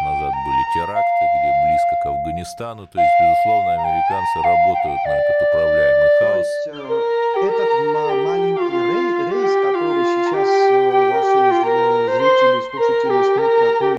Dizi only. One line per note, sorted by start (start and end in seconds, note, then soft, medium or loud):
0.00 0.35 G5 medium
0.33 0.93 A#5 medium
0.95 2.37 F5 medium
2.97 3.74 F5 medium
3.77 3.87 A#5 medium
3.85 4.15 G5 medium
4.14 4.45 A#5 medium
4.44 4.73 F5 medium
4.74 4.82 G5 medium
4.80 4.90 F5 medium
4.88 5.06 G5 medium
5.05 6.65 D5 medium
6.89 7.38 A#4 medium
7.36 7.51 G4 medium
7.50 8.12 A#4 medium
8.10 8.58 G4 medium
8.56 8.71 F4 medium
8.71 9.33 F4 medium
9.31 9.77 G4 medium
9.75 10.35 F4 medium
10.34 10.91 G4 medium
10.93 11.12 G4 medium
11.13 11.24 A#4 medium
11.23 11.52 G4 medium
11.51 11.64 F4 medium
11.65 12.09 A#4 medium
12.08 12.20 C5 medium
12.21 12.50 C5 medium
12.79 13.11 A#4 medium
13.10 13.40 G4 medium
13.38 13.81 A#4 medium
13.81 13.95 G4 medium